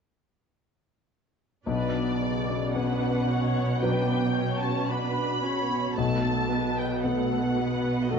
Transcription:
1.66 grand piano B1, cello section B2, harp B2, viola section D4 B4, violin section D5
1.94 harp B3
2.22 viola section C#3 D5, harp B4
2.50 harp C#4
2.74 grand piano B3, viola section D4 B4, harp C#5, violin section F#5
3.03 harp B4
3.29 viola section C#4 C#5
3.58 harp B3
3.82 grand piano F#3 B4, harp F#3, viola section D4 B4, violin section G5
4.11 harp B3
4.36 viola section C#4 C#5, harp B4
4.62 harp F#4, violin section A5
4.88 viola section D4 B4, harp F#5, violin section B5
5.18 harp B4
5.42 viola section C#4 C#5, harp F#4
5.71 harp B3
5.96 grand piano B1, cello section B2, harp B2, viola section A3 A4, violin section A5
6.25 harp B3
6.49 viola section B3 B4, harp A4
6.78 harp B4, violin section G5
7.02 viola section A3 A4, grand piano B3, violin section F#5, harp F#5
7.32 harp B4
7.56 viola section B3 B4, harp F#4
7.86 harp B3
8.10 harp F#3, viola section A3 A4, grand piano F#4 A4, violin section D#5

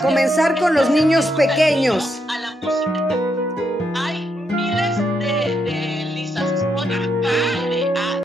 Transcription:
Already playing: nylon-string guitar C#4 E4 A#4, soft synth lead F5
0.06 nylon-string guitar F#3
0.11 soft synth lead D#5
0.76 nylon-string guitar C#4 E4 A#4
0.80 soft synth lead D#5
0.99 nylon-string guitar C#3, soft synth lead E5
1.22 nylon-string guitar C#4 E4 A#4
1.69 nylon-string guitar D#4 F#4 A#4
1.92 nylon-string guitar B3
2.62 nylon-string guitar D#4 F#4 A#4
2.66 soft synth lead D#5
2.86 nylon-string guitar F#3
3.09 nylon-string guitar D#4 F#4 A#4
3.13 soft synth lead B4
3.37 soft synth lead B4
3.57 nylon-string guitar D#4 G#4 B4, soft synth lead A#4
3.80 nylon-string guitar F3
4.49 nylon-string guitar G#3 D4 F4, soft synth lead F5
4.72 nylon-string guitar A#2
4.96 nylon-string guitar G#3 D4 F4, soft synth lead D5
5.23 soft synth lead D5
5.44 nylon-string guitar F#3 C#4 F4, soft synth lead A#4
5.68 nylon-string guitar D#3
6.37 nylon-string guitar F#3 C#4 F4, soft synth lead C#5
6.60 nylon-string guitar A#2
6.84 nylon-string guitar F#3 C#4 F4
6.89 soft synth lead A#4
7.31 nylon-string guitar B3 D#4 G#4
7.54 nylon-string guitar F3
7.58 soft synth lead B4
7.81 soft synth lead C#5

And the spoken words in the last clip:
comenzar con los niños pequeños? A la música hay miles de, de listas, Spotify, de, ah,